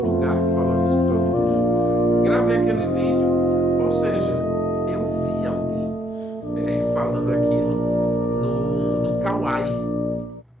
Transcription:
0.03 F2 A3 F4 C5
0.89 C4
1.12 A3
1.33 A#1 A#3 F4 D5
2.27 D4
2.76 F1 C4 D#5
3.83 A#3
4.11 G3
4.39 A3 A4
6.43 A#1 F3 D4 A#4 D5

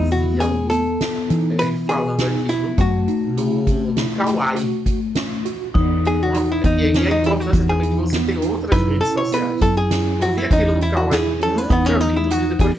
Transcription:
Already playing: E2 B3
0.11 E4 F#4, closed hi-hat
0.40 C#4 G#4, closed hi-hat
0.70 B3 A4, closed hi-hat
1.01 snare, closed hi-hat
1.30 E3 D#4, closed hi-hat
1.59 E4 B4, closed hi-hat
1.89 G#4, closed hi-hat
2.18 D#4, snare, closed hi-hat
2.49 E4, snare, closed hi-hat
2.78 F#2 A3 F#4, kick, closed hi-hat
3.08 D#4, closed hi-hat
3.37 E4, closed hi-hat
3.67 C#4, kick, closed hi-hat
3.97 E4, snare, closed hi-hat
4.26 snare, closed hi-hat
4.55 F#4, closed hi-hat
4.86 kick, closed hi-hat
5.15 C#4, snare, closed hi-hat
5.46 F#4, closed hi-hat
5.74 E2 B3 D#4, kick, crash
6.05 G#4, closed hi-hat
6.23 F#4
6.34 D#4, closed hi-hat
6.52 E4
6.64 E2 B3 D#4, kick, closed hi-hat
6.94 C#4 D#4, snare, closed hi-hat
7.11 D#4
7.23 E3 E4, closed hi-hat
7.40 F#4
7.53 E2, kick, closed hi-hat
7.69 G#4
7.83 E4, closed hi-hat
8.12 B3, snare, closed hi-hat
8.42 D#4, closed hi-hat
8.72 F#2 D#4 E4 B4, kick, closed hi-hat
9.01 C#4 A4, closed hi-hat
9.17 C#5
9.32 B3 B4, closed hi-hat
9.61 F#2 A4, kick, closed hi-hat
9.77 G#4
9.91 C#4, snare, closed hi-hat
10.20 E4 F#4, closed hi-hat
10.38 E4
10.50 E2 C#4 D#4, kick, closed hi-hat
10.81 E4, closed hi-hat
10.97 F#4
11.11 E4 G#4, snare, closed hi-hat
11.40 C#4 A4, closed hi-hat
11.58 B4
11.70 E2 B3 D#4, kick, closed hi-hat
11.86 C#4
12.01 D#4, closed hi-hat
12.16 E4
12.30 D#4 F#4, closed hi-hat
12.59 E2 B3 G#4, kick, closed hi-hat

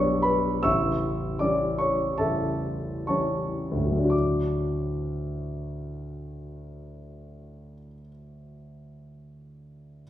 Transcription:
Already playing: B0 B1 G3 B3 D4 C#5 D5 B5 C#6 D6
0.22 B4 B5
0.63 A0 A1 E5 C#6 E6
1.39 E3 G3 C#4 D5 D6
1.78 C#5 C#6
2.18 A0 A1 A4 E5 A5
3.07 E3 G3 C#4 C#5 A5 C#6
3.71 D2
3.77 A2
3.85 F#3
3.91 A3
3.98 D4
4.04 F#4
4.10 D6

